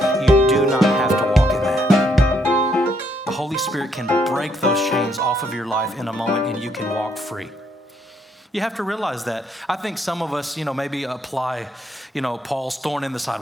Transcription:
Already playing: nylon-string guitar D#5
0.00 ukulele C4 G4 C5 D#5, mandolin D#5, shaker
0.14 ukulele C4 G4 D#5, shaker
0.27 ukulele C4 G4 C5 D#5, nylon-string guitar G4, mandolin C5, kick, shaker
0.55 nylon-string guitar G#4, shaker
0.68 mandolin A#4, nylon-string guitar A#4, shaker
0.81 ukulele C4 G4 C5 D#5, mandolin C5, snare, shaker
1.08 ukulele C4 G4 C5 D#5, mandolin A#4, nylon-string guitar C5, shaker
1.23 ukulele C4 G4 D#5
1.36 mandolin C5, kick, shaker
1.49 ukulele C4 G4 D#5
1.62 ukulele C4 G4 C5 D#5, shaker
1.77 mandolin D#5, shaker
1.90 ukulele C4 G4 C5 D#5, mandolin F5, snare, shaker
2.18 ukulele C4 G4 C5 D#5, mandolin D#5, kick, shaker
2.31 ukulele C4 G4 D#5
2.45 ukulele C4 F4 G#4 C5, mandolin C5
2.73 ukulele C4 F4 G#4 C5
2.86 ukulele G#4, mandolin A#4
2.99 mandolin C5
3.26 ukulele C4 G#4, mandolin A#4
3.54 mandolin C5
3.67 ukulele C4 G#4
3.81 ukulele C4 G#4
3.95 mandolin D#5
4.08 ukulele C4 F4 G#4 C5, mandolin F5
4.36 ukulele D4 B4, mandolin D5
4.50 ukulele D4 B4
4.63 ukulele D4 G4 B4 D5, mandolin B4
4.91 ukulele D4 G4 B4 D5
5.03 mandolin A#4, ukulele B4
5.18 mandolin B4
5.44 ukulele D4 B4, mandolin A#4
5.72 mandolin B4
5.85 ukulele D4 B4
5.99 ukulele D4 B4
6.13 ukulele D4 B4, mandolin D5
6.26 ukulele D4 G4 B4 D5, mandolin F5
6.54 ukulele B4, mandolin D5
6.67 ukulele D4 B4
6.77 ukulele C5
6.81 ukulele D#4, mandolin D#5
6.86 ukulele G4
6.90 ukulele D#5

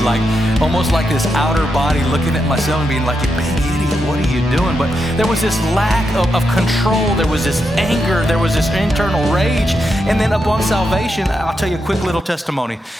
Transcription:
Already playing: fingered electric bass A1, distorted electric guitar A2
0.56 fingered electric bass E1, distorted electric guitar E2, kick, ride bell
0.74 snare
0.89 fingered electric bass A1, distorted electric guitar A2, kick
1.23 snare, ride bell
1.56 fingered electric bass G1, distorted electric guitar G2, kick
1.90 fingered electric bass E1, distorted electric guitar E2, kick, ride bell
2.57 fingered electric bass D2, distorted electric guitar D3, snare, ride bell
3.24 fingered electric bass E1, distorted electric guitar E2, kick, ride bell
3.57 fingered electric bass D2, distorted electric guitar D3, kick
3.91 snare, ride bell
4.24 fingered electric bass B1, distorted electric guitar B2, kick
4.58 fingered electric bass E1, distorted electric guitar E2, kick, ride bell
5.24 fingered electric bass A1, distorted electric guitar A2, snare, ride bell
5.91 fingered electric bass A1, distorted electric guitar A2, kick, ride bell
6.08 snare
6.24 fingered electric bass A#1, distorted electric guitar A#2, kick
6.58 snare, ride bell
6.91 fingered electric bass A1, distorted electric guitar A2, snare
7.08 floor tom
7.17 lead electric guitar A4
7.24 fingered electric bass E1, distorted electric guitar E2, kick, floor tom, crash
7.28 lead electric guitar B4
7.40 floor tom
7.57 lead electric guitar D5, mid tom
7.74 floor tom
7.91 fingered electric bass A1, distorted electric guitar A2, snare
8.24 lead electric guitar E5, floor tom
8.56 fingered electric bass E1, distorted electric guitar E2, lead electric guitar E5, kick, floor tom
8.89 fingered electric bass D2, distorted electric guitar D3, lead electric guitar D5, kick, floor tom
9.23 snare, floor tom, mid tom
9.40 floor tom
9.56 fingered electric bass E1, distorted electric guitar E2, lead electric guitar E5, kick, floor tom, mid tom
9.74 mid tom
9.90 fingered electric bass G1, distorted electric guitar G2, lead electric guitar G5, kick, floor tom
10.09 floor tom
10.24 fingered electric bass E1, distorted electric guitar E2, lead electric guitar A5, mid tom
10.42 floor tom
10.58 fingered electric bass A1, distorted electric guitar A2, snare
10.92 floor tom
11.14 lead electric guitar G5
11.26 kick, floor tom
11.59 floor tom
11.93 snare, floor tom, mid tom
12.09 floor tom

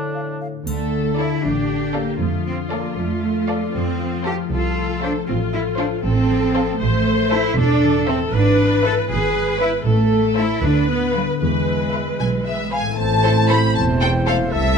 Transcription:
Already playing: bassoon A2, harp D3 A3 F4 D5, cor anglais D4
0.15 flute F5
0.41 flute F5
0.67 double bass section D2, harp D3, cello section A3, viola section A4, triangle
0.93 harp A3
1.18 cello section E4, harp F4, violin section A4 D5 F5
1.43 double bass section A1, harp A3, cello section D4, viola section G4
1.70 harp D4
1.95 cello section A#3, harp F4, violin section A4 D5 F5
2.20 double bass section F2, harp F3, cello section A3, viola section F4
2.46 cello section C4, harp F4
2.71 cello section A#3, violin section A4 D5 F5, harp D5
2.97 double bass section F2, cello section A3, harp F4
3.24 harp A3
3.49 violin section A4 D5 F5, harp D5
3.75 double bass section F2, harp F3, cello section C4
4.01 harp F4
4.25 cello section G4, violin section A4 C5 F5, harp C5
4.51 double bass section C2, cello section F4, harp F4, viola section A4
4.78 harp A3
5.02 cello section D4, violin section A4 C5 F5, harp C5
5.28 double bass section A1, harp A2, cello section C4, viola section F4
5.53 harp A3, cello section E4
5.78 cello section D4, harp F4, violin section A4 C5 F5
6.04 double bass section A1, harp A3, cello section C4, viola section A4
6.30 harp F3
6.55 harp F4, violin section A4 C5 F5
6.80 double bass section A1, harp A2, cello section A3, viola section C5
7.07 harp A3
7.31 cello section E4, harp E4, violin section A4 C5 E5
7.57 double bass section E1, harp A3, cello section D4, viola section A4
7.84 harp E3
8.08 cello section C4, harp E4, violin section A4 C5 E5
8.33 double bass section G#1, harp G#2, cello section D4, viola section B4
8.59 harp B3
8.84 harp E4, cello section A4, violin section B4 E5
9.09 double bass section G#1, harp B3, cello section G#4, viola section B4
9.35 harp G#3
9.59 harp E4, cello section E4, violin section B4 E5
9.86 double bass section A1, harp A2, cello section A3, viola section A4
10.12 harp A3
10.36 harp E4 C5, cello section E4, violin section A4 C5 E5
10.63 double bass section D2, harp D3, cello section D4, viola section B4
10.89 harp B3, cello section B3
11.15 cello section G3, harp F4 B4, violin section B4 F5
11.41 double bass section E2, harp E3, cello section G#3, viola section B4
11.68 harp E4
11.93 violin section B4 E5, harp B4
12.20 double bass section B1, harp E4, violin section G#5
12.46 harp B3, violin section E5
12.72 harp B4, violin section B4 F5 G#5, flute G#5
12.81 harp A2
12.85 harp C4
12.90 harp E4
12.94 cello section A2, harp A4, cor anglais C5
12.99 double bass section A1, french horn section C4 E4, flute A5, violin section A5
13.23 viola section A3 E4, violin section A4 C5
13.48 viola section A3 E4, violin section A4 C5 B5, flute B5
13.75 double bass section E1, cello section E2, violin section A5, flute A5
14.00 viola section A3 E4, violin section A4 C5 G5, flute G5
14.26 viola section A3 E4, violin section A4 C5 F5, flute F5
14.34 harp C3
14.39 harp A3
14.43 harp E4
14.48 french horn section A3, harp A4
14.52 double bass section C2, cello section C3, cor anglais A4, violin section E5, flute E5

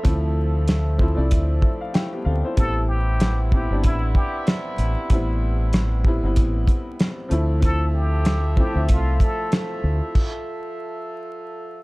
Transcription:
Already playing: upright piano F3 A3 C4 E4 E5, horn section F3 A4 E5
0.03 fingered electric bass D2, upright piano F3 A3 C4 E4, kick, closed hi-hat
0.68 cross-stick, snare, closed hi-hat
0.98 upright piano F3 A3 C4 E4 C5, kick
1.15 fingered electric bass C2, upright piano F3 A3 C4 E4 D5
1.31 fingered electric bass D2, upright piano E5, kick, closed hi-hat
1.62 upright piano E5, kick
1.81 upright piano F5
1.94 upright piano G3 E4 G5, cross-stick, snare, closed hi-hat
2.13 upright piano B3 G4
2.25 fingered electric bass D2, upright piano C4 A4 F5
2.45 upright piano E4 C5
2.55 fingered electric bass A1, horn section C3 B3 E4, upright piano G3 B3 C4 E4, muted trumpet A4, kick, closed hi-hat
2.88 muted trumpet G4
3.20 cross-stick, snare, closed hi-hat
3.52 upright piano G3 B3 C4 E4, muted trumpet G4, kick
3.69 fingered electric bass G1, upright piano G3 B3 C4 D4
3.84 fingered electric bass A1, muted trumpet E4, kick, closed hi-hat
4.15 muted trumpet G4, kick
4.47 cross-stick, snare, closed hi-hat
4.78 fingered electric bass A1, closed hi-hat
5.10 fingered electric bass A1, upright piano G3 B3 C4 E4, kick, closed hi-hat
5.73 cross-stick, snare, closed hi-hat
6.04 upright piano G3 B3 C4 E4, kick
6.22 fingered electric bass G1, upright piano G3 B3 C4 E4
6.36 fingered electric bass A1, kick, closed hi-hat
6.68 kick, closed hi-hat
6.99 cross-stick, snare, closed hi-hat
7.29 fingered electric bass D2, upright piano F3 A3 C4 E4, horn section F3 A4 E5, closed hi-hat
7.60 upright piano F3 A3 C4 E4, kick, closed hi-hat
7.64 muted trumpet A4
7.94 muted trumpet G4
8.25 cross-stick, snare, closed hi-hat
8.56 upright piano F3 A3 C4 E4, muted trumpet G4, kick
8.73 fingered electric bass D2, upright piano F3 A3 C4 E5
8.89 fingered electric bass C2, muted trumpet F4, kick, closed hi-hat
9.20 muted trumpet A4, kick, closed hi-hat
9.52 cross-stick, snare, closed hi-hat
9.84 fingered electric bass D2
10.15 kick, crash

